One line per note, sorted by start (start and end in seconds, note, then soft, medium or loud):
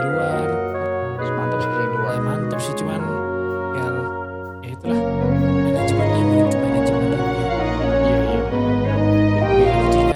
0.00 0.23 C#3 soft
0.00 0.32 F3 medium
0.00 0.29 B3 medium
0.00 0.16 C#4 soft
0.00 0.28 F4 soft
0.00 0.30 F4 medium
0.00 0.30 G#4 soft
0.00 0.30 B4 soft
0.00 0.32 F5 medium
0.08 0.30 B4 medium
0.12 1.12 F#2 soft
0.17 1.14 C#4 soft
0.21 1.09 F#4 soft
0.26 1.19 A#3 soft
0.26 1.19 A#4 soft
0.30 1.19 F#3 medium
0.30 1.19 F#4 medium
0.30 0.74 A#4 medium
0.30 0.74 D#5 medium
0.30 1.18 F#5 medium
0.75 1.18 C#5 medium
1.01 1.89 B2 soft
1.06 1.93 D#4 soft
1.10 2.05 F#4 soft
1.15 2.02 B4 soft
1.15 2.10 B4 medium
1.15 2.04 D#5 medium
1.19 2.04 B2 medium
1.19 1.92 F#3 medium
1.19 1.92 D#4 medium
1.19 1.65 G#4 medium
1.63 2.10 A#4 medium
1.90 2.46 B2 soft
1.95 2.48 D#4 soft
1.99 2.43 G#4 soft
2.04 2.53 B4 soft
2.04 2.55 D#5 soft
2.08 2.55 B2 soft
2.08 2.52 G#3 soft
2.08 2.53 D#4 soft
2.08 2.44 G#4 medium
2.08 2.54 D#5 medium
2.36 2.92 C#3 soft
2.40 2.85 C#4 soft
2.40 2.54 F#4 soft
2.45 2.97 G#4 soft
2.53 3.01 C#3 soft
2.53 2.99 G#3 soft
2.53 2.99 C#4 soft
2.53 2.88 F4 medium
2.53 3.01 C#5 soft
2.53 3.00 G#5 soft
2.82 4.79 F#2 soft
2.86 5.07 C#4 soft
2.86 2.99 F4 soft
2.91 5.19 F#4 soft
2.95 4.62 F#3 soft
2.95 4.36 F#4 medium
2.95 5.30 A#4 soft
2.95 4.62 A#5 soft
3.00 4.63 A#3 soft
3.00 4.59 C#4 soft
3.00 4.63 A#4 soft
4.85 5.74 F#1 medium
4.85 5.80 F#2 medium
4.85 5.74 F#2 medium
4.85 5.18 A#3 medium
4.85 5.74 C#4 medium
4.85 5.18 A#4 medium
4.85 5.74 A#4 medium
4.85 5.18 A#4 medium
4.85 5.19 A#4 medium
4.85 6.65 C#5 medium
4.97 5.80 C#3 soft
5.09 5.99 C#4 soft
5.20 5.32 B3 medium
5.20 5.80 F#4 soft
5.20 5.31 B4 medium
5.20 5.25 B4 medium
5.20 5.26 B4 medium
5.31 5.77 C#4 medium
5.31 5.79 A#4 soft
5.31 5.77 C#5 medium
5.31 5.80 C#5 medium
5.43 6.34 C#5 soft
5.55 5.80 F#5 soft
5.66 5.80 A#5 soft
5.76 6.69 G#1 medium
5.76 6.69 G#2 medium
5.76 6.71 G#2 medium
5.76 6.25 G#3 medium
5.76 6.00 F4 medium
5.76 6.65 B4 medium
5.76 8.48 C#5 medium
5.76 6.01 F5 medium
5.76 6.00 F5 medium
5.76 6.04 F5 medium
5.89 6.71 G#3 soft
5.99 6.90 C#4 soft
5.99 6.45 D#4 medium
5.99 6.47 D#5 medium
5.99 6.45 D#5 medium
5.99 6.48 D#5 medium
6.12 6.71 F4 soft
6.23 6.69 B3 medium
6.23 6.71 B4 soft
6.35 7.25 C#5 soft
6.45 7.13 C#4 medium
6.45 7.14 C#5 medium
6.45 7.13 C#5 medium
6.45 6.71 F5 soft
6.58 6.71 B5 soft
6.69 8.48 A#1 medium
6.69 8.48 A#2 medium
6.69 8.54 A#2 medium
6.69 7.16 A#3 medium
6.69 8.48 A#4 medium
6.69 8.48 F#5 medium
6.80 8.54 A#3 soft
6.92 8.39 C#4 soft
7.03 8.27 F#4 soft
7.14 8.51 F#3 medium
7.14 7.48 F#4 medium
7.14 8.54 A#4 soft
7.14 7.47 F#5 medium
7.14 7.49 F#5 medium
7.26 8.16 C#5 soft
7.37 7.59 F#5 soft
7.48 7.61 F4 medium
7.48 7.61 F5 medium
7.48 7.60 F5 medium
7.48 7.70 A#5 soft
7.58 7.82 D#4 medium
7.58 7.82 D#5 medium
7.58 7.82 F#5 soft
7.72 7.93 A#5 soft
7.82 8.27 C#4 medium
7.82 8.27 C#5 medium
7.82 8.28 C#5 medium
7.82 8.29 C#5 medium
7.82 8.05 F#5 soft
7.94 8.54 A#5 soft
8.06 8.54 F#5 medium
8.18 8.54 C#5 soft
8.28 8.51 A#3 medium
8.28 8.53 F#4 soft
8.28 8.53 A#4 medium
8.28 8.51 A#4 medium
8.28 8.53 A#4 medium
8.40 8.54 C#4 soft
8.51 9.40 G#1 medium
8.51 9.44 G#2 medium
8.51 9.40 G#2 medium
8.51 8.98 G#3 medium
8.51 8.85 B3 medium
8.51 8.87 B4 medium
8.51 9.38 B4 medium
8.51 8.84 B4 medium
8.51 8.86 B4 medium
8.51 10.12 D#5 medium
8.63 9.44 D#3 soft
8.74 9.44 B3 soft
8.85 8.97 C#4 medium
8.85 9.07 D#4 soft
8.85 8.96 C#5 medium
8.85 8.97 C#5 medium
8.96 9.42 B3 medium
8.96 9.41 D#4 medium
8.96 9.44 B4 soft
8.96 9.43 D#5 medium
8.96 9.42 D#5 medium
8.96 9.44 D#5 medium
9.08 9.74 D#4 soft
9.19 10.08 D#5 soft
9.30 9.44 B5 medium
9.41 10.12 A#1 medium
9.41 10.12 A#2 medium
9.41 9.86 A#3 medium
9.41 9.65 G4 medium
9.41 10.12 A#4 medium
9.41 10.12 C#5 medium
9.41 9.63 G5 medium
9.41 9.64 G5 medium
9.41 9.67 G5 medium
9.53 10.12 A#3 soft
9.64 10.12 C#4 soft
9.64 10.10 F4 medium
9.64 10.11 F5 medium
9.64 10.09 F5 medium
9.64 10.11 F5 medium
9.75 10.12 D#4 soft
9.87 10.12 C#4 medium
9.87 10.12 A#4 soft
9.98 10.12 C#5 medium